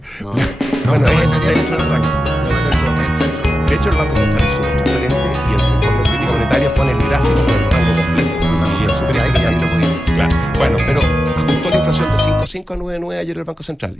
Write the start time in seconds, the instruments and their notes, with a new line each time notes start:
0.37 snare
0.61 snare
0.73 snare
0.85 mid tom
0.96 mid tom
1.07 fingered electric bass D#2, clean electric guitar D#3 F#4 A#4, kick, closed hi-hat
1.32 clean electric guitar D#4, closed hi-hat
1.43 fingered electric bass D#2
1.55 clean electric guitar F#4, snare, closed hi-hat
1.78 fingered electric bass D#2, clean electric guitar F#3 C#5, closed hi-hat
2.03 clean electric guitar C#4, closed hi-hat
2.13 fingered electric bass C#2
2.26 clean electric guitar D#3 C#5, closed hi-hat
2.49 fingered electric bass A#1, clean electric guitar F#4 A#4, closed hi-hat
2.72 fingered electric bass D#2, clean electric guitar D#3 E4 F#5, kick, closed hi-hat
2.86 clean electric guitar F#4
2.97 clean electric guitar D#4, closed hi-hat
3.07 fingered electric bass D#2
3.21 clean electric guitar C#5, snare, closed hi-hat
3.44 fingered electric bass D#2, clean electric guitar F#3 G#4, kick, closed hi-hat
3.67 clean electric guitar C#4, kick, closed hi-hat
3.79 fingered electric bass C#2
3.92 clean electric guitar D#3 A#4, kick, closed hi-hat
4.15 fingered electric bass G#2, clean electric guitar F#4 C#5, closed hi-hat
4.39 fingered electric bass C#2, clean electric guitar C#3 F#4 B4, kick, closed hi-hat
4.63 clean electric guitar D#4, closed hi-hat
4.74 fingered electric bass C#2
4.86 clean electric guitar F#4, snare, closed hi-hat
5.09 fingered electric bass C#2, clean electric guitar E3 C#5, closed hi-hat
5.34 clean electric guitar B3, closed hi-hat
5.45 fingered electric bass B1
5.58 clean electric guitar G#2 C#5, closed hi-hat
5.82 fingered electric bass G#1, clean electric guitar F#4 G#4, closed hi-hat
6.05 fingered electric bass C#2, clean electric guitar C#3 F#4 E5, kick, closed hi-hat
6.29 clean electric guitar D#4, closed hi-hat
6.39 fingered electric bass C#2
6.53 clean electric guitar C#5, snare, closed hi-hat
6.76 fingered electric bass C#2, clean electric guitar E3 G#4, kick, closed hi-hat
7.00 clean electric guitar B3, kick, snare
7.12 fingered electric bass B1
7.23 clean electric guitar G#2 A#4, snare
7.35 snare
7.47 fingered electric bass G#1, clean electric guitar F#4 C#5, snare
7.71 fingered electric bass E2, clean electric guitar E2 G#4 B4, kick, closed hi-hat, crash
7.95 clean electric guitar G#4, closed hi-hat
8.07 fingered electric bass E2
8.18 clean electric guitar G#4, snare, closed hi-hat
8.42 fingered electric bass E2, clean electric guitar E3 C#5, closed hi-hat
8.65 clean electric guitar C#4, closed hi-hat
8.79 fingered electric bass C#2
8.88 clean electric guitar B2 C#5, closed hi-hat
9.12 fingered electric bass B1, clean electric guitar G#4 A#4, closed hi-hat
9.36 fingered electric bass E2, clean electric guitar E2 G#4 E5, kick, closed hi-hat
9.59 clean electric guitar G#4, closed hi-hat
9.72 fingered electric bass E2
9.83 clean electric guitar C#5, snare, closed hi-hat
10.07 fingered electric bass E2, clean electric guitar E3 G#4, kick, closed hi-hat
10.30 clean electric guitar C#4, kick, closed hi-hat
10.43 fingered electric bass C#2
10.55 clean electric guitar B2 A#4, kick, closed hi-hat
10.77 fingered electric bass A#1, clean electric guitar G#4 C#5, closed hi-hat
11.01 fingered electric bass D#2, clean electric guitar D#3 G#4 B4, kick, closed hi-hat
11.26 clean electric guitar D#4, closed hi-hat
11.36 fingered electric bass D#2
11.48 clean electric guitar G#4, snare, closed hi-hat
11.72 fingered electric bass D#2, clean electric guitar F#3 D#5, closed hi-hat
11.96 clean electric guitar B3, closed hi-hat
12.08 fingered electric bass G#1
12.19 clean electric guitar D#3 D#5, closed hi-hat
12.43 fingered electric bass D#2, clean electric guitar B4, closed hi-hat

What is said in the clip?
No, no, bueno, no, es el centro del rango. es No el centro del rango. De hecho, el Banco Central es súper transparente y en su informe de política Mm. monetaria pone el gráfico con el rango completo. El y rango es completo. súper Y ahí- y ahí interesante. Claro. Bueno, pero ajustó la inflación de 5,5 a 9,9 ayer el Banco Central.